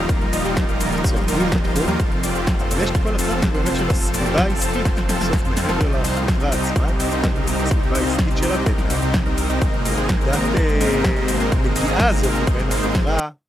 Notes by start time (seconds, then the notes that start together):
Already playing: F3 G3 D#4
0.09 D#1 G3 A#3 D#4 F4 A#4, kick, closed hi-hat, ride, shaker
0.21 closed hi-hat
0.33 D#1 G3 A#3 D#4 F4 D#5, open hi-hat, ride, shaker
0.45 D#1 G3 A#3 D#4 F4 G4, closed hi-hat, shaker
0.57 kick, snare, closed hi-hat, ride, shaker
0.69 D#1 G3 A#3 D#4 F4 A#4, closed hi-hat, shaker
0.80 D#1 G3 A#3 D#4 F4 A#4, open hi-hat, ride, shaker
0.92 closed hi-hat, shaker
1.04 D#1 G3 A#3 D#4 F4 C5, kick, closed hi-hat, ride, shaker
1.16 snare, closed hi-hat, shaker
1.28 D#1 G3 A#3 D#4 F4 A#4, open hi-hat, ride, shaker
1.40 D#1 G3 A#3 D#4 F4 A#4, closed hi-hat, shaker
1.52 kick, snare, closed hi-hat, ride, shaker
1.64 D#1 G3 A#3 D#4 F4 C5, closed hi-hat
1.76 open hi-hat, ride, shaker
1.88 D#2 G3 A#3 D#4 F4 A#4, closed hi-hat, shaker
2.00 F1 C4 F4 A4, kick, closed hi-hat, ride, shaker
2.12 closed hi-hat
2.23 F1 C4 F4 D5, open hi-hat, ride, shaker
2.35 F1 C4 F4 G4, closed hi-hat, shaker
2.47 kick, snare, closed hi-hat, ride, shaker
2.59 F1 C4 F4 A4, closed hi-hat, shaker
2.71 F1 C4 F4 A4, open hi-hat, ride, shaker
2.83 closed hi-hat, shaker
2.95 F1 C4 F4 C5, kick, closed hi-hat, ride, shaker
3.07 closed hi-hat, shaker
3.19 F1 C4 F4 A4, open hi-hat, ride, shaker
3.31 F1 C4 F4 A4, closed hi-hat, shaker
3.42 kick, snare, closed hi-hat, ride, shaker
3.54 F1 C4 F4 C5, closed hi-hat
3.66 open hi-hat, ride, shaker
3.78 F1 C4 F4 A4, closed hi-hat, shaker
3.90 F1 C4 F4 A4, kick, closed hi-hat, ride, shaker
4.02 closed hi-hat, shaker
4.14 F1 C4 F4 D5, open hi-hat, ride, shaker
4.26 F1 C4 F4 G4, closed hi-hat, shaker
4.38 kick, snare, closed hi-hat, ride, shaker
4.50 F1 C4 F4 A4, closed hi-hat, shaker
4.61 F1 C4 F4 A4, open hi-hat, ride, shaker
4.74 closed hi-hat, shaker
4.85 F1 C4 F4 C5, kick, snare, closed hi-hat, ride, shaker
4.97 snare, closed hi-hat, shaker
5.09 F1 C4 F4 A4, snare, open hi-hat, ride, shaker
5.21 F1 C4 F4 A4, snare, closed hi-hat, shaker
5.33 kick, snare, closed hi-hat, ride, shaker
5.45 F2 C4 F4 C5, closed hi-hat, shaker
5.57 snare, open hi-hat, ride, shaker
5.69 F1 C4 F4 A4, snare, closed hi-hat, shaker
5.81 C2 C3 G3 C4 D#4 G4, kick, closed hi-hat, ride, shaker
5.93 closed hi-hat
6.04 C2 C4 D#4 C5, open hi-hat, ride, shaker
6.16 C2 C4 D#4 F4, closed hi-hat, shaker
6.28 kick, snare, closed hi-hat, ride, shaker
6.40 C2 C4 D#4 G4, closed hi-hat, shaker
6.52 C2 C4 D#4 G4, open hi-hat, ride, shaker
6.64 closed hi-hat, shaker
6.76 C2 C4 D#4 A#4, kick, closed hi-hat, ride, shaker
6.88 closed hi-hat, shaker
7.00 C2 C4 D#4 G4, open hi-hat, ride, shaker
7.12 C2 C4 D#4 G4, closed hi-hat, shaker
7.24 kick, snare, closed hi-hat, ride, shaker
7.35 C2 C4 D#4 A#4, closed hi-hat
7.47 open hi-hat, ride, shaker
7.59 C2 C4 D#4 G4, closed hi-hat, shaker
7.71 C2 C4 D#4 G4, kick, closed hi-hat, ride, shaker
7.83 closed hi-hat
7.95 C2 C4 D#4 C5, open hi-hat, ride, shaker
8.07 C2 C4 D#4 F4, closed hi-hat, shaker
8.19 kick, snare, closed hi-hat, ride, shaker
8.31 C2 C4 D#4 G4, closed hi-hat, shaker
8.43 C2 C4 D#4 G4, open hi-hat, ride, shaker
8.55 closed hi-hat, shaker
8.66 C2 C4 D#4 A#4, kick, closed hi-hat, ride, shaker
8.78 snare, closed hi-hat, shaker
8.90 C2 C4 D#4 G4, open hi-hat, ride, shaker
9.02 C2 C4 D#4 G4, closed hi-hat, shaker
9.14 kick, snare, closed hi-hat, ride, shaker
9.26 C2 C4 D#4 A#4, closed hi-hat
9.38 open hi-hat, ride, shaker
9.50 C2 C4 D#4 G4, closed hi-hat, shaker
9.61 G#1 G#3 A#3 C4 D#4 A#4, kick, closed hi-hat, ride, shaker
9.74 closed hi-hat
9.85 G#1 G#3 A#3 C4 D#4 D#5, open hi-hat, ride, shaker
9.97 G#1 G#3 A#3 C4 D#4 G#4, closed hi-hat, shaker
10.09 kick, snare, closed hi-hat, ride, shaker
10.21 G#1 G#3 A#3 C4 D#4 A#4, closed hi-hat, shaker
10.33 G#1 G#3 A#3 C4 D#4 A#4, open hi-hat, ride, shaker
10.45 closed hi-hat, shaker
10.57 G#1 G#3 A#3 C4 D#4 C5, kick, closed hi-hat, ride, shaker
10.69 closed hi-hat, shaker
10.81 G#1 G#3 A#3 C4 D#4 A#4, open hi-hat, ride, shaker
10.93 G#1 G#3 A#3 C4 D#4 A#4, closed hi-hat, shaker
11.04 kick, snare, closed hi-hat, ride, shaker
11.16 G#1 G#3 A#3 C4 D#4 C5, closed hi-hat
11.28 open hi-hat, ride, shaker
11.40 G#1 G#3 A#3 C4 D#4 A#4, closed hi-hat, shaker
11.52 G#1 G#3 A#3 C4 D#4 A#4, kick, closed hi-hat, ride, shaker
11.64 closed hi-hat
11.76 G#1 G#3 A#3 C4 D#4 D#5, open hi-hat, ride, shaker
11.88 G#1 G#3 A#3 C4 D#4 G#4, closed hi-hat, shaker
12.00 kick, snare, closed hi-hat, ride, shaker
12.12 G#1 G#3 A#3 C4 D#4 A#4, closed hi-hat, shaker
12.23 G#1 G#3 A#3 C4 D#4 A#4, open hi-hat, ride, shaker
12.35 closed hi-hat, shaker
12.47 G#1 G#3 A#3 C4 D#4 C5, kick, closed hi-hat, ride, shaker
12.59 snare, closed hi-hat, shaker
12.71 G#1 G#3 A#3 C4 D#4 C5, open hi-hat, ride, shaker
12.83 G#1 G#3 A#3 C4 D#4 C5, closed hi-hat, shaker
12.95 kick, snare, closed hi-hat, ride, shaker
13.07 G#2 G#3 A#3 C4 D#4 C5, closed hi-hat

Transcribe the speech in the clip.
וכמו מקצוענים בתחום, אבל יש את כל הצד הזה באמת של הסביבה העסקית. בסוף מעבר לחברה עצמה, אתה צריך להבין גם את הסביבה העסקית שלה ואת הנקודת אה, נגיעה הזאת בין החברה,